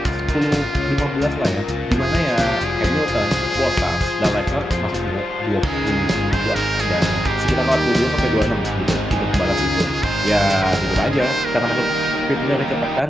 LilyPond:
<<
  \new Staff \with { instrumentName = "Muted trumpet" } { \time 4/4 \key aes \major \tempo 4 = 129 f'2.~ f'8 r8 | aes'4 g'8 aes'2~ aes'8~ | aes'2. r4 | aes'4. c''8 bes'8 aes'4 g'8~ |
g'2.~ g'8 r8 | aes'4. c''4~ c''16 bes'4 aes'16 | c''8 bes'2. r8 | }
  \new Staff \with { instrumentName = "Overdriven electric guitar" } { \time 4/4 \key aes \major <des f' bes'>8 bes'8 f'8 des'8 bes'8 f'8 bes'8 f'8 | f8 c''8 f'8 g8 c''8 f'8 c''8 f'8 | f8 c''8 f'8 g8 c''8 f'8 c''8 f'8 | <des aes des' f' aes'>8 <des' f' aes'>8 <aes des' f' aes'>8 <aes, ees aes c' ees' aes'>8 <aes c' ees' aes'>8 <aes c' ees' aes'>8 <aes, ees aes c' ees' aes'>8 <aes c' ees' aes'>8 |
<ees g bes ees' g'>8 <bes ees' g'>8 <g bes ees' g'>8 <ees g bes ees' g'>8 <aes, ees aes c' ees' aes'>8 <aes c' ees' aes'>8 <aes, ees aes c' ees' aes'>8 <aes c' ees' aes'>8 | <des aes des' f' aes'>8 <des' f' aes'>8 <aes des' f' aes'>8 <aes, ees aes c' ees' aes'>8 <aes c' ees' aes'>8 <aes c' ees' aes'>8 <aes, ees aes c' ees' aes'>8 <aes c' ees' aes'>8 | <ees g bes ees' g'>8 <bes ees' g'>8 <g bes ees' g'>8 <ees g bes ees' g'>8 <g bes ees' g'>8 <bes ees' g'>8 <ees g bes ees' g'>8 <bes ees' g'>8 | }
  \new Staff \with { instrumentName = "Overdriven electric guitar" } { \clef bass \time 4/4 \key aes \major r1 | r1 | r1 | ees4 ees8 ees8 ees8 aes8 c'8 aes'8 |
ees4 ees8 ees'8 ees8 aes8 c'8 aes'8 | ees4 ees8 ees8 ees8 aes8 c'8 aes'8 | ees4 ees8 ees'8 ees8 bes8 ees'8 g'8 | }
  \new Staff \with { instrumentName = "Picked electric bass" } { \clef bass \time 4/4 \key aes \major des,4 aes,,8 des,8 des8 des,8 aes,8 des,8 | f,,4 c,8 f,,8 f,8 f,,8 c,8 f,,8 | f,,4 c,8 f,,8 f,8 f,,8 r4 | des,8 des,8 g,,8 aes,,8 aes,,4 aes,,8 aes,,8 |
ees,4 ees,8 ees,8 aes,,8 aes,,8 aes,,8 aes,,8 | des,8 des,8 des,8 aes,,8 aes,,4 aes,,8 aes,,8 | r1 | }
  \new DrumStaff \with { instrumentName = "Drums" } \drummode { \time 4/4 <hh bd>8 <hh bd>16 sn16 <hh sn tamb>8 <hh bd>8 <hh bd>8 hh8 <hh sn tamb>8 hh8 | <hh bd>8 <hh bd>16 sn16 <hh sn tamb>8 hh8 <hh bd>8 hh8 <hh sn tamb>8 hh8 | <hh bd>8 <hh bd>8 <hh sn tamb>8 <hh bd>8 <hh bd>8 hh8 r4 | <cymc bd>8 hh8 <hh sn tamb>8 <hh bd>8 hh8 hh8 <hh sn tamb>8 <hh bd>8 |
<hh bd>8 hh8 <hh sn tamb>8 <hh bd>8 <hh bd>8 hh8 <hh sn tamb>8 <hh bd>8 | <hh bd>8 hh8 <hh sn tamb>8 <hh bd>8 hh8 hh8 <hh sn tamb>8 <hh bd>8 | r4 r4 r4 r4 | }
>>